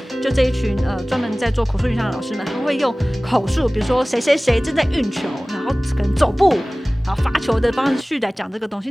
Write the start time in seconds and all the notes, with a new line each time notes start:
0.10 C4 E4 G4 B4 C5, closed hi-hat
0.31 B1, kick, closed hi-hat
0.44 closed hi-hat
0.65 closed hi-hat
0.78 G1 C4 C5, kick, closed hi-hat
0.98 closed hi-hat
1.12 snare, closed hi-hat
1.32 closed hi-hat
1.46 G1, closed hi-hat
1.65 closed hi-hat
1.79 C2 C4 E4 G4 B4, kick, closed hi-hat
1.99 E4 E5, closed hi-hat
2.12 C4 C5, closed hi-hat
2.33 G3 E4 G4, closed hi-hat
2.46 B3 B4, snare, closed hi-hat
2.67 closed hi-hat
2.79 B3 B4, closed hi-hat
3.00 B1, kick, closed hi-hat
3.14 closed hi-hat
3.34 closed hi-hat
3.47 A1 C4 C5, kick, closed hi-hat
3.68 closed hi-hat
3.81 snare, closed hi-hat
4.02 closed hi-hat
4.16 snare, closed hi-hat
4.35 closed hi-hat
4.48 D2 C4 D4 F#4 A4, kick, closed hi-hat
4.69 closed hi-hat
4.82 kick, closed hi-hat
5.03 closed hi-hat
5.16 snare, closed hi-hat
5.37 closed hi-hat
5.49 C4 D4 F#4 A4, closed hi-hat
5.70 C2, kick, closed hi-hat
5.83 closed hi-hat
6.04 closed hi-hat
6.17 A1, kick, closed hi-hat
6.38 closed hi-hat
6.51 snare, closed hi-hat
6.72 closed hi-hat
6.85 A1, closed hi-hat
7.05 closed hi-hat
7.18 D2 C4 D4 F#4 A4, kick, closed hi-hat
7.39 closed hi-hat
7.52 kick, closed hi-hat
7.72 C4 D4 F#4 A4, closed hi-hat
7.86 snare, closed hi-hat